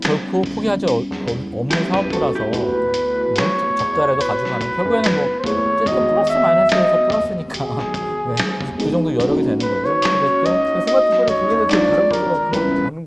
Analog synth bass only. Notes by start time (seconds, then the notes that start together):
0.44 G1
0.88 E2
1.11 E2
1.95 C#2
2.11 C#2
2.54 D2
3.61 E2
3.79 E2
4.61 F#2
4.85 F#2
5.45 D#2
5.87 E2
6.95 D#2
7.11 D#2
7.55 B1
7.77 B1
8.61 D#2
8.79 A#1
9.20 B1
10.27 C#2
10.46 C#2
11.28 D#2
11.52 D#2
11.71 A#1
12.11 G#1
12.54 A1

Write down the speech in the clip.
결코 포기하지 어- 어- 없는 사업부라서 네. 뭐 혹- 적자라도 가져가는 거. 결국에는 뭐 어쨌든 플러스 마이너스에서 플러스니까 네, 그, 그 정도 여력이 되는 거고요. 어찌됐든 스마트폰이 붕괴돼서 다른 부서가 그만큼 버는